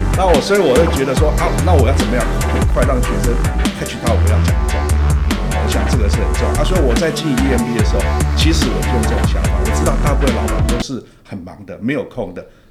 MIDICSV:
0, 0, Header, 1, 7, 480
1, 0, Start_track
1, 0, Tempo, 413793
1, 1356, Time_signature, 4, 2, 24, 8
1, 12550, End_track
2, 0, Start_track
2, 0, Title_t, "Supersaw synth"
2, 0, Program_c, 0, 81
2, 0, Note_on_c, 0, 52, 84
2, 0, Note_on_c, 0, 62, 78
2, 0, Note_on_c, 0, 67, 90
2, 5150, Note_off_c, 0, 52, 0
2, 5150, Note_off_c, 0, 62, 0
2, 5150, Note_off_c, 0, 67, 0
2, 5196, Note_on_c, 0, 57, 76
2, 5196, Note_on_c, 0, 66, 90
2, 5197, Note_on_c, 0, 50, 84
2, 12550, Note_off_c, 0, 50, 0
2, 12550, Note_off_c, 0, 57, 0
2, 12550, Note_off_c, 0, 66, 0
2, 12550, End_track
3, 0, Start_track
3, 0, Title_t, "Detuned saw bass"
3, 0, Program_c, 1, 39
3, 0, Note_on_c, 1, 30, 100
3, 139, Note_off_c, 1, 30, 0
3, 1836, Note_on_c, 1, 40, 97
3, 2298, Note_off_c, 1, 40, 0
3, 3036, Note_on_c, 1, 28, 96
3, 3258, Note_off_c, 1, 28, 0
3, 3755, Note_on_c, 1, 30, 99
3, 3978, Note_off_c, 1, 30, 0
3, 4716, Note_on_c, 1, 40, 102
3, 5179, Note_off_c, 1, 40, 0
3, 5676, Note_on_c, 1, 38, 105
3, 6138, Note_off_c, 1, 38, 0
3, 6875, Note_on_c, 1, 38, 100
3, 7098, Note_off_c, 1, 38, 0
3, 7596, Note_on_c, 1, 28, 97
3, 7818, Note_off_c, 1, 28, 0
3, 9516, Note_on_c, 1, 38, 101
3, 9978, Note_off_c, 1, 38, 0
3, 10716, Note_on_c, 1, 38, 94
3, 10938, Note_off_c, 1, 38, 0
3, 11435, Note_on_c, 1, 28, 104
3, 11658, Note_off_c, 1, 28, 0
3, 12550, End_track
4, 0, Start_track
4, 0, Title_t, "Wobble bass"
4, 0, Program_c, 2, 39
4, 156, Note_on_c, 2, 35, 99
4, 378, Note_off_c, 2, 35, 0
4, 875, Note_on_c, 2, 38, 95
4, 1098, Note_off_c, 2, 38, 0
4, 1355, Note_on_c, 2, 28, 94
4, 1818, Note_off_c, 2, 28, 0
4, 2315, Note_on_c, 2, 31, 96
4, 2538, Note_off_c, 2, 31, 0
4, 2556, Note_on_c, 2, 28, 97
4, 2778, Note_off_c, 2, 28, 0
4, 2796, Note_on_c, 2, 38, 94
4, 3018, Note_off_c, 2, 38, 0
4, 3275, Note_on_c, 2, 28, 93
4, 3738, Note_off_c, 2, 28, 0
4, 3995, Note_on_c, 2, 35, 102
4, 4218, Note_off_c, 2, 35, 0
4, 5195, Note_on_c, 2, 38, 88
4, 5658, Note_off_c, 2, 38, 0
4, 6156, Note_on_c, 2, 30, 97
4, 6378, Note_off_c, 2, 30, 0
4, 6396, Note_on_c, 2, 38, 97
4, 6618, Note_off_c, 2, 38, 0
4, 6636, Note_on_c, 2, 36, 97
4, 6858, Note_off_c, 2, 36, 0
4, 7115, Note_on_c, 2, 38, 91
4, 7578, Note_off_c, 2, 38, 0
4, 7836, Note_on_c, 2, 33, 100
4, 8058, Note_off_c, 2, 33, 0
4, 8555, Note_on_c, 2, 36, 96
4, 8778, Note_off_c, 2, 36, 0
4, 9035, Note_on_c, 2, 38, 96
4, 9498, Note_off_c, 2, 38, 0
4, 9996, Note_on_c, 2, 30, 95
4, 10218, Note_off_c, 2, 30, 0
4, 10236, Note_on_c, 2, 38, 102
4, 10458, Note_off_c, 2, 38, 0
4, 10477, Note_on_c, 2, 36, 96
4, 10699, Note_off_c, 2, 36, 0
4, 10955, Note_on_c, 2, 38, 98
4, 11418, Note_off_c, 2, 38, 0
4, 11675, Note_on_c, 2, 33, 104
4, 11898, Note_off_c, 2, 33, 0
4, 11916, Note_on_c, 2, 38, 92
4, 12139, Note_off_c, 2, 38, 0
4, 12157, Note_on_c, 2, 30, 96
4, 12550, Note_off_c, 2, 30, 0
4, 12550, End_track
5, 0, Start_track
5, 0, Title_t, "Swell"
5, 0, Program_c, 3, 103
5, 11916, Note_on_c, 3, 60, 59
5, 12550, Note_off_c, 3, 60, 0
5, 12550, End_track
6, 0, Start_track
6, 0, Title_t, "Zap"
6, 0, Program_c, 4, 103
6, 1006, Note_on_c, 4, 60, 64
6, 1116, Note_off_c, 4, 60, 0
6, 12550, End_track
7, 0, Start_track
7, 0, Title_t, "Drums"
7, 156, Note_on_c, 9, 36, 64
7, 158, Note_on_c, 9, 42, 60
7, 272, Note_off_c, 9, 36, 0
7, 274, Note_off_c, 9, 42, 0
7, 397, Note_on_c, 9, 38, 124
7, 397, Note_on_c, 9, 42, 84
7, 513, Note_off_c, 9, 38, 0
7, 513, Note_off_c, 9, 42, 0
7, 637, Note_on_c, 9, 42, 58
7, 753, Note_off_c, 9, 42, 0
7, 877, Note_on_c, 9, 38, 60
7, 877, Note_on_c, 9, 42, 83
7, 993, Note_off_c, 9, 38, 0
7, 993, Note_off_c, 9, 42, 0
7, 1117, Note_on_c, 9, 42, 58
7, 1233, Note_off_c, 9, 42, 0
7, 1356, Note_on_c, 9, 36, 127
7, 1358, Note_on_c, 9, 42, 82
7, 1472, Note_off_c, 9, 36, 0
7, 1474, Note_off_c, 9, 42, 0
7, 1597, Note_on_c, 9, 42, 55
7, 1713, Note_off_c, 9, 42, 0
7, 1837, Note_on_c, 9, 42, 82
7, 1953, Note_off_c, 9, 42, 0
7, 2075, Note_on_c, 9, 36, 65
7, 2077, Note_on_c, 9, 42, 61
7, 2191, Note_off_c, 9, 36, 0
7, 2193, Note_off_c, 9, 42, 0
7, 2316, Note_on_c, 9, 38, 127
7, 2316, Note_on_c, 9, 42, 82
7, 2432, Note_off_c, 9, 38, 0
7, 2432, Note_off_c, 9, 42, 0
7, 2556, Note_on_c, 9, 42, 57
7, 2672, Note_off_c, 9, 42, 0
7, 2795, Note_on_c, 9, 42, 76
7, 2911, Note_off_c, 9, 42, 0
7, 3035, Note_on_c, 9, 36, 112
7, 3036, Note_on_c, 9, 42, 59
7, 3151, Note_off_c, 9, 36, 0
7, 3152, Note_off_c, 9, 42, 0
7, 3275, Note_on_c, 9, 36, 127
7, 3275, Note_on_c, 9, 42, 81
7, 3391, Note_off_c, 9, 36, 0
7, 3391, Note_off_c, 9, 42, 0
7, 3516, Note_on_c, 9, 42, 55
7, 3632, Note_off_c, 9, 42, 0
7, 3756, Note_on_c, 9, 42, 74
7, 3872, Note_off_c, 9, 42, 0
7, 3995, Note_on_c, 9, 36, 68
7, 3996, Note_on_c, 9, 42, 55
7, 4111, Note_off_c, 9, 36, 0
7, 4112, Note_off_c, 9, 42, 0
7, 4236, Note_on_c, 9, 38, 127
7, 4236, Note_on_c, 9, 42, 82
7, 4352, Note_off_c, 9, 38, 0
7, 4352, Note_off_c, 9, 42, 0
7, 4476, Note_on_c, 9, 42, 56
7, 4592, Note_off_c, 9, 42, 0
7, 4716, Note_on_c, 9, 38, 59
7, 4716, Note_on_c, 9, 42, 77
7, 4832, Note_off_c, 9, 38, 0
7, 4832, Note_off_c, 9, 42, 0
7, 4955, Note_on_c, 9, 42, 55
7, 5071, Note_off_c, 9, 42, 0
7, 5195, Note_on_c, 9, 36, 123
7, 5196, Note_on_c, 9, 42, 77
7, 5311, Note_off_c, 9, 36, 0
7, 5312, Note_off_c, 9, 42, 0
7, 5435, Note_on_c, 9, 42, 55
7, 5551, Note_off_c, 9, 42, 0
7, 5676, Note_on_c, 9, 42, 76
7, 5792, Note_off_c, 9, 42, 0
7, 5915, Note_on_c, 9, 36, 60
7, 5916, Note_on_c, 9, 42, 56
7, 6031, Note_off_c, 9, 36, 0
7, 6032, Note_off_c, 9, 42, 0
7, 6155, Note_on_c, 9, 38, 119
7, 6155, Note_on_c, 9, 42, 78
7, 6271, Note_off_c, 9, 38, 0
7, 6271, Note_off_c, 9, 42, 0
7, 6396, Note_on_c, 9, 42, 50
7, 6512, Note_off_c, 9, 42, 0
7, 6636, Note_on_c, 9, 42, 77
7, 6752, Note_off_c, 9, 42, 0
7, 6875, Note_on_c, 9, 36, 108
7, 6876, Note_on_c, 9, 42, 55
7, 6991, Note_off_c, 9, 36, 0
7, 6992, Note_off_c, 9, 42, 0
7, 7115, Note_on_c, 9, 36, 120
7, 7116, Note_on_c, 9, 42, 72
7, 7231, Note_off_c, 9, 36, 0
7, 7232, Note_off_c, 9, 42, 0
7, 7356, Note_on_c, 9, 42, 52
7, 7472, Note_off_c, 9, 42, 0
7, 7595, Note_on_c, 9, 42, 77
7, 7711, Note_off_c, 9, 42, 0
7, 7835, Note_on_c, 9, 36, 60
7, 7835, Note_on_c, 9, 42, 53
7, 7951, Note_off_c, 9, 36, 0
7, 7951, Note_off_c, 9, 42, 0
7, 8076, Note_on_c, 9, 38, 113
7, 8076, Note_on_c, 9, 42, 77
7, 8192, Note_off_c, 9, 38, 0
7, 8192, Note_off_c, 9, 42, 0
7, 8317, Note_on_c, 9, 42, 52
7, 8433, Note_off_c, 9, 42, 0
7, 8556, Note_on_c, 9, 38, 60
7, 8556, Note_on_c, 9, 42, 74
7, 8672, Note_off_c, 9, 38, 0
7, 8672, Note_off_c, 9, 42, 0
7, 8796, Note_on_c, 9, 42, 52
7, 8912, Note_off_c, 9, 42, 0
7, 9036, Note_on_c, 9, 36, 113
7, 9036, Note_on_c, 9, 42, 78
7, 9152, Note_off_c, 9, 36, 0
7, 9152, Note_off_c, 9, 42, 0
7, 9276, Note_on_c, 9, 42, 55
7, 9392, Note_off_c, 9, 42, 0
7, 9516, Note_on_c, 9, 42, 74
7, 9632, Note_off_c, 9, 42, 0
7, 9756, Note_on_c, 9, 36, 61
7, 9756, Note_on_c, 9, 42, 57
7, 9872, Note_off_c, 9, 36, 0
7, 9872, Note_off_c, 9, 42, 0
7, 9996, Note_on_c, 9, 38, 119
7, 9996, Note_on_c, 9, 42, 82
7, 10112, Note_off_c, 9, 38, 0
7, 10112, Note_off_c, 9, 42, 0
7, 10237, Note_on_c, 9, 42, 55
7, 10353, Note_off_c, 9, 42, 0
7, 10476, Note_on_c, 9, 42, 77
7, 10592, Note_off_c, 9, 42, 0
7, 10716, Note_on_c, 9, 36, 97
7, 10717, Note_on_c, 9, 42, 56
7, 10832, Note_off_c, 9, 36, 0
7, 10833, Note_off_c, 9, 42, 0
7, 10955, Note_on_c, 9, 36, 114
7, 10957, Note_on_c, 9, 42, 80
7, 11071, Note_off_c, 9, 36, 0
7, 11073, Note_off_c, 9, 42, 0
7, 11197, Note_on_c, 9, 42, 58
7, 11313, Note_off_c, 9, 42, 0
7, 11438, Note_on_c, 9, 42, 79
7, 11554, Note_off_c, 9, 42, 0
7, 11675, Note_on_c, 9, 36, 61
7, 11677, Note_on_c, 9, 42, 57
7, 11791, Note_off_c, 9, 36, 0
7, 11793, Note_off_c, 9, 42, 0
7, 11917, Note_on_c, 9, 38, 122
7, 11917, Note_on_c, 9, 42, 84
7, 12033, Note_off_c, 9, 38, 0
7, 12033, Note_off_c, 9, 42, 0
7, 12156, Note_on_c, 9, 42, 57
7, 12272, Note_off_c, 9, 42, 0
7, 12285, Note_on_c, 9, 36, 62
7, 12397, Note_on_c, 9, 38, 61
7, 12397, Note_on_c, 9, 42, 82
7, 12401, Note_off_c, 9, 36, 0
7, 12513, Note_off_c, 9, 38, 0
7, 12513, Note_off_c, 9, 42, 0
7, 12550, End_track
0, 0, End_of_file